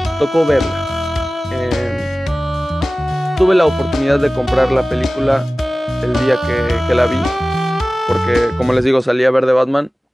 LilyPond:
<<
  \new Staff \with { instrumentName = "Tenor saxophone" } { \time 4/4 \key e \dorian \tempo 4 = 108 e'2. cis'4 | d'4 fis'4 e'4 dis'4 | fis'8 dis'4. dis'4 d'4 | e'4 g'4 a'4. r8 | }
  \new Staff \with { instrumentName = "Fingered electric bass" } { \clef bass \time 4/4 \key e \dorian fis,,16 r8 e,,16 fis,,8 e,,8. r16 fis,,8 fis,,8 fis,,8 | d,8. e,16 r16 d,16 d8 r8 e,8 r16 d,16 b,,16 ais,,16 | b,,8. dis,16 r16 b,,16 b,8 r8 b,,8 b,16 r16 e,16 dis,16 | e,8. fis,16 r16 e,16 e8 r8 fis,8 r16 e,16 a,,16 gis,,16 | }
  \new DrumStaff \with { instrumentName = "Drums" } \drummode { \time 4/4 <hh bd>8 hho16 hh16 <hh bd sn>8 hho16 hh16 <hh bd>8 hho16 hh16 <hh bd sn>8 hho16 hh16 | <hh bd>8 hho16 hh16 <hh bd sn>8 hho16 hh16 <hh bd>8 hho16 hh16 <hh bd sn>8 hho16 hh16 | <hh bd>8 hho16 hh16 <hh bd sn>8 hho16 hh16 <hh bd>8 hho16 hh16 <hh bd sn>8 <hho sn>16 hh16 | <hh bd>8 hho16 hh16 <hh bd sn>8 hho16 hh16 <hh bd>8 hho16 hh16 <hh bd sn>8 hho16 hh16 | }
>>